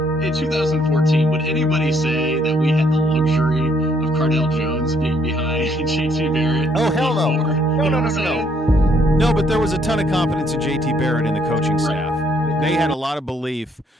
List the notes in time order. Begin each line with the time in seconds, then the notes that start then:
Already playing: D#2 D#3 D#4 A#4 A#5
3.72 G#5
8.68 impact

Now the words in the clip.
In 2014, would anybody say that we had the luxury of Cardale Jones being behind JT Barrett? Oh hell no! No, no, no, no, no. No, but there was a ton of confidence in JT Barrett in the coaching staff. They had a lot of belief